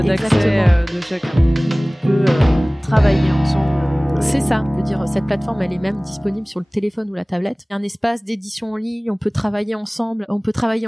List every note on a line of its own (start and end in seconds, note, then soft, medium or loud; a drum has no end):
0.00 0.12 C#3 medium
0.00 0.13 E3 medium
0.00 0.13 B3 medium
0.00 0.14 E4 medium
0.17 snare soft
0.17 ride soft
0.30 0.62 G#1 medium
0.30 snare loud
0.30 hi-hat pedal soft
0.30 ride medium
0.66 kick medium
0.66 snare soft
0.87 ride medium
1.02 ride medium
1.23 snare soft
1.33 1.86 C#3 medium
1.33 1.87 E3 medium
1.33 1.88 B3 medium
1.33 1.88 E4 medium
1.33 kick medium
1.56 ride medium
1.71 hi-hat pedal soft
1.71 ride medium
2.03 2.31 C#3 medium
2.03 2.36 E3 medium
2.03 2.40 B3 medium
2.03 2.41 F#4 medium
2.27 snare medium
2.27 ride medium
2.32 2.58 C#3 medium
2.37 2.63 C#2 medium
2.37 2.61 E3 medium
2.37 kick medium
2.37 snare medium
2.42 2.64 B3 medium
2.47 2.66 D#4 medium
2.88 6.20 C#3 medium
2.93 6.29 C#2 medium
2.93 6.25 E3 medium
2.93 kick loud
2.93 crash medium
2.98 6.30 B3 medium
3.04 6.35 D#4 medium